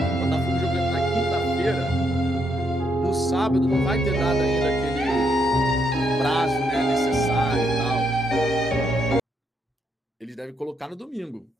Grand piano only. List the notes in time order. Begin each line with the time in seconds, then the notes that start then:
0.00 F2
0.23 C3
0.48 C4
0.71 F4
0.94 G#4
1.18 F4
1.41 C4
1.64 C3
1.88 F2
2.11 C4
2.35 C3
2.58 F4
2.80 G#4
3.03 F4
3.26 C4
3.48 C3
3.71 C#2
4.16 C4 F4 G#4
5.08 C4 F4 G#4
5.52 C2
5.94 C4 D#4 G#4
6.74 C4 D#4 G#4
7.12 A#1
7.52 C#4 G4 A#4
8.31 C#4 G4 A#4
8.71 A#1
9.11 C#4 G4 A#4